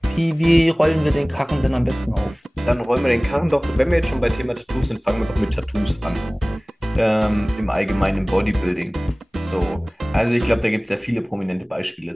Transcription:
<<
  \new Staff \with { instrumentName = "Clean electric guitar" } { \time 4/4 \key c \lydian \tempo 4 = 113 <g d' e' b'>16 r8 <g d' e' b'>16 r8 <g d' e' b'>16 <g d' e' c''>16 <g d' e' b'>16 r8 <g d' e' c''>16 r8 <g d' e' b'>16 r16 | <g d' e' b'>16 r8 <g d' e' b'>16 r8 <g d' e' b'>16 <g d' e' c''>16 <g d' e' b'>16 r8 <g d' e' c''>16 r8 <a e' g' b'>16 r16 | <a e' g' b'>16 r8 <a e' g' b'>16 r8 <a e' g' b'>16 <a e' g' d''>16 <a e' g' b'>16 r8 <a e' g' d''>16 r16 <a e' g' b'>16 <a e' g' b'>16 r16 | <a e' g' b'>16 r8 <a e' g' b'>16 r8 <a e' g' b'>16 <a e' g' d''>16 <a e' g' b'>16 r8 <a e' g' d''>16 r8 <a e' g' b'>16 r16 |
<g d' e' b'>16 r8 <g d' e' b'>16 r8 <g d' e' b'>16 <g d' e' c''>16 <g d' e' b'>16 r8 <g d' e' c''>16 r8 <g d' e' b'>16 r16 | }
  \new Staff \with { instrumentName = "Fingered electric bass" } { \clef bass \time 4/4 \key c \lydian c,16 r8 d,16 r8 e,8 r16 e,16 r16 d,16 c,8 b,,8 | c,16 r8 d,16 r8 e,8 r16 e,16 r16 d,16 c,8 g,,8~ | g,,16 r8 g,,16 r8 a,,8 r16 b,,16 r16 b,,16 a,,8 fis,,8 | g,,16 r8 a,,16 r8 b,,8 r16 b,,16 r16 a,,16 g,,8 b,,8 |
c,16 r8 d,16 r8 e,8 r16 e,16 r16 d,16 r8 c,8 | }
  \new DrumStaff \with { instrumentName = "Drums" } \drummode { \time 4/4 <cymc bd>16 <hh sn>16 hh16 hh16 <bd sn>8 hho16 hh16 <hh bd>16 hh16 hh16 hh16 <bd sn>16 hh16 hho16 hh16 | <hh bd>16 <hh sn>16 hh16 hh16 <bd sn>16 hh16 hho16 hh16 <hh bd>8 hh16 hh16 <bd sn>16 hh16 hho16 hh16 | <hh bd>16 <hh sn>16 hh16 hh16 <bd sn>16 hh16 hho16 hh16 <hh bd>16 hh16 hh16 hh16 <bd sn>16 hh16 hho16 hh16 | <hh bd>16 <hh sn>16 hh16 hh16 <bd sn>16 hh16 hho16 hh16 <hh bd>16 hh16 hh16 hh16 <bd sn>16 hh16 hho16 hh16 |
<hh bd>16 sn16 hh16 hh16 <bd sn>16 hh16 hho16 hh16 <hh bd>8 hh16 hh16 <bd sn>16 hh16 hho16 hh16 | }
>>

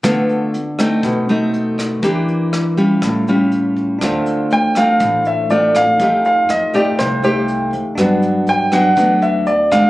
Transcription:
<<
  \new Staff \with { instrumentName = "Grand piano" } { \time 4/4 \key d \minor \tempo 4 = 121 r1 | r1 | r4 g''8 f''4 e''8 d''8 f''8~ | f''8 f''8 ees''8 d''8 c''8 c''4 r8 |
r4 g''8 fis''4 e''8 d''8 f''8 | }
  \new Staff \with { instrumentName = "Tine electric piano" } { \time 4/4 \key d \minor r1 | r1 | <d' a' c'' f''>1 | <ees' g' a' f''>1 |
<d' fis' b' fis''>1 | }
  \new Staff \with { instrumentName = "Nylon-string guitar" } { \time 4/4 \key d \minor << { <a b f'>4 r8 <a c' ees'>4 <a c' dis'>4. | <bes d' g'>4. <g cis' f'>4 <g cis' eis'>4. | <a c' f'>4. <a c' f'>4. <a c' f'>8 r8 | <a ees' g'>4 r8 <a ees' g'>4 <a ees' g'>4. |
<fis b d'>4. <fis b d'>8 <fis b d'>4 r8 <gis c' d'>8 | } \\ { d2 b,2 | e2 a,2 | d2 a,2 | f2 c2 |
g,2 d2 | } >> }
  \new Staff \with { instrumentName = "Upright bass" } { \clef bass \time 4/4 \key d \minor r1 | r1 | d,4 d,4 a,,4. e,16 r16 | f,4 f,4 c,4. d,16 r16 |
g,4 g,4 d,4. g,16 r16 | }
  \new DrumStaff \with { instrumentName = "Drums" } \drummode { \time 4/4 <hh bd ss>8 hh8 hh8 <hh bd ss>8 <hh bd>8 hh8 hh8 <hh bd ss>8 | <hh bd>8 hh8 <hh ss>8 <hh bd>8 <hh bd ss>8 hh8 hh8 <hh bd>8 | <hh bd ss>8 hh8 hh8 <hh ss>8 <hh bd>8 hh8 hh8 <hh ss>8 | <hh bd>8 hh8 <hh ss>8 hh8 <hh bd ss>8 hh8 hh8 hh8 |
<hh bd ss>8 hh8 hh8 <hh ss>8 <hh bd>8 hh8 hh8 <hh ss>8 | }
>>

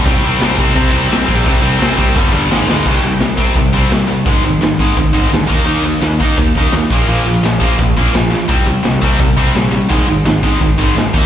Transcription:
<<
  \new Staff \with { instrumentName = "Distorted electric guitar" } { \clef bass \time 4/4 \key c \minor \tempo 4 = 171 <c g c'>8 <c g c'>8 <c g c'>8 <c g c'>8 <c g c'>8 <c g c'>8 <c g c'>8 <c g c'>8 | <c g c'>8 <c g c'>8 <c g c'>8 <c g c'>8 <g, d g>8 <g, d g>8 <aes, ees aes>8 <aes, ees aes>8 | <c g c'>8 <c g>8 <c g>8 <c g c'>8 <c g>8 <c g c'>8 <c g>8 <c g>8 | <aes, ees aes>8 <aes, ees>8 <aes, ees>8 <aes, ees aes>8 <aes, ees>8 <aes, ees aes>8 <aes, ees>8 <ees bes ees'>8 |
<ees bes ees'>8 <ees bes>8 <ees bes>8 <ees bes ees'>8 <ees bes>8 <ees bes ees'>8 <ees bes>8 <bes, f bes>8 | <bes, f bes>8 <bes, f>8 <bes, f>8 <bes, f bes>8 <bes, f>8 <bes, f bes>8 <bes, f>8 <bes, f>8 | <c g c'>8 <c g>8 <c g>8 <c g c'>8 <c g>8 <c g c'>8 <c g>8 <c g>8 | <aes, ees aes>8 <aes, ees>8 <aes, ees>8 <aes, ees aes>8 <aes, ees>8 <aes, ees aes>8 <aes, ees>8 <ees bes ees'>8 | }
  \new Staff \with { instrumentName = "Picked electric bass" } { \clef bass \time 4/4 \key c \minor c,8 c,8 c,8 c,8 c8 c,8 c,8 bes,,8 | c,8 c,8 c,8 c,8 g,,8 g,,8 aes,,8 d,8 | c,8 c,8 c,4 c,8 c,8 c,4 | aes,,8 aes,,8 aes,,4 aes,,8 aes,,8 d,8 ees,8 |
ees,8 ees,8 ees,4 ees,8 ees,8 ees,8 bes,,8 | bes,,8 bes,,8 bes,,4 bes,,8 bes,,8 bes,,4 | c,8 c,8 c,4 c,8 c,8 bes,,4 | aes,,8 aes,,8 aes,,4 aes,,8 aes,,8 aes,,8 ees,8 | }
  \new DrumStaff \with { instrumentName = "Drums" } \drummode { \time 4/4 <hho bd>4 <hho sn>8 bd8 <hho bd>4 <hho sn>8 bd8 | <hho bd>4 <hho sn>8 bd8 <hho bd>4 sn8 sn8 | <cymc bd>8 hho8 <hho sn>8 <hho bd>8 <hho bd>8 <hho bd>8 <hho sn>8 hho8 | <hho bd>8 hho8 <hho sn>8 <hho bd>8 <hho bd>8 <hho bd>8 <hho sn>8 <hho bd>8 |
hho8 hho8 <hho sn>8 <hho bd>8 <hho bd>8 <hho bd>8 <hho sn>8 <hho bd>8 | hho8 hho8 <hho sn>8 <hho bd>8 <hho bd>8 <hho bd>8 <hho sn>8 sn8 | <hho bd>8 hho8 <hho sn>8 <hho bd>8 <hho bd>8 <hho bd>8 <hho sn>8 hho8 | <hho bd>8 hho8 <hho sn>8 <hho bd>8 <hho bd>8 <hho bd>8 <hho sn>8 <hho bd>8 | }
>>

